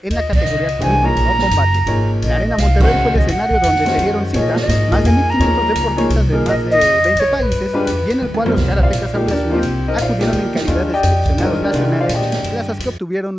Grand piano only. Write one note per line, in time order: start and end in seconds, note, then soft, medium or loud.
0.80 1.01 E3 medium
0.80 1.01 A3 soft
0.80 1.02 D4 soft
0.80 1.02 G4 soft
0.80 1.02 C5 medium
1.03 1.34 F3 medium
1.03 1.34 A#3 soft
1.03 1.34 D#4 soft
1.03 1.34 G#4 soft
1.03 1.35 C#5 medium
1.86 2.40 F3 medium
1.86 2.40 A#3 soft
1.86 2.41 D#4 soft
1.86 2.41 G#4 soft
1.86 2.41 C#5 medium
2.80 3.25 D#3 medium
2.80 3.26 G#3 medium
2.80 3.26 C#4 medium
2.80 3.26 F#4 medium
2.80 3.26 C5 medium
3.85 4.31 D#3 medium
3.85 4.31 G#3 medium
3.85 4.31 C#4 medium
3.85 4.31 F#4 medium
3.85 4.32 C5 medium
4.34 4.88 F3 medium
4.34 4.88 A#3 medium
4.34 4.88 D#4 medium
4.34 4.88 G#4 medium
4.34 4.88 C#5 medium
4.91 5.37 F3 medium
4.91 5.37 A#3 medium
4.91 5.37 D#4 medium
4.91 5.37 G#4 medium
4.91 5.37 D#5 medium
5.39 5.93 F3 medium
5.39 5.93 A#3 medium
5.39 5.93 D#4 medium
5.39 5.93 G#4 medium
5.39 5.94 C#5 medium
5.97 6.09 F3 medium
5.97 6.09 A#3 medium
5.97 6.09 D#4 medium
5.97 6.09 G#4 medium
5.97 6.09 C#5 medium
6.32 6.78 F3 medium
6.32 6.78 A#3 medium
6.32 6.78 D#4 medium
6.32 6.78 G#4 medium
6.32 6.79 A#4 medium
7.74 7.85 G#3 medium
7.74 7.85 D4 medium
7.74 7.85 F4 medium
7.74 7.86 G4 medium
7.74 7.86 B4 medium
8.45 8.90 G3 medium
8.45 8.90 C4 soft
8.45 8.82 F4 medium
8.45 8.90 A#4 medium
8.45 8.82 C5 medium
8.83 9.26 F4 medium
8.83 9.26 C5 medium
8.83 9.26 D5 medium
8.83 9.26 F5 medium
9.14 9.26 F3 medium
9.14 9.26 A#3 medium
9.14 9.26 D#4 medium
9.14 9.27 G4 medium
9.31 9.52 D4 medium
9.31 9.52 G4 medium
9.31 9.51 A#4 medium
9.31 9.51 D5 medium
9.50 9.61 F3 medium
9.50 9.62 A#3 medium
9.50 9.62 D#4 medium
9.50 9.62 F4 medium
9.54 9.85 C4 medium
9.54 9.85 G4 medium
9.54 9.85 C5 medium
9.88 9.99 D#4 medium
9.88 9.99 A#4 medium
9.88 9.99 C5 medium
9.88 9.99 D#5 medium
10.02 10.54 F4 medium
10.02 10.54 C5 medium
10.02 10.54 D5 medium
10.02 10.54 F5 medium
10.19 10.65 F3 medium
10.19 10.65 A#3 medium
10.19 10.66 D#4 medium
10.19 10.66 G4 medium
10.67 10.88 D#3 medium
10.67 10.88 G#3 medium
10.67 10.89 D4 medium
10.67 10.89 F4 medium
10.94 11.37 G4 medium
10.94 11.37 D5 medium
10.94 11.37 D#5 medium
10.94 11.37 G5 medium
11.39 11.72 D#3 medium
11.39 11.72 G#3 medium
11.39 11.63 D4 medium
11.39 11.73 F4 medium
11.39 11.63 A#4 soft
11.39 11.63 C5 medium
11.39 11.62 D#5 medium
11.43 11.63 D#4 soft
11.64 11.96 D4 medium
11.64 11.96 G4 medium
11.64 11.96 A#4 medium
11.64 11.96 D5 medium
11.73 12.72 D3 medium
11.73 12.72 D#3 medium
11.73 12.72 G#3 medium
11.73 11.99 F4 medium
12.00 12.11 F4 medium
12.00 12.11 C5 medium
12.00 12.11 D5 medium
12.00 12.11 F5 medium
12.14 12.66 G4 medium
12.14 12.66 D5 medium
12.14 12.66 D#5 medium
12.14 12.66 G5 medium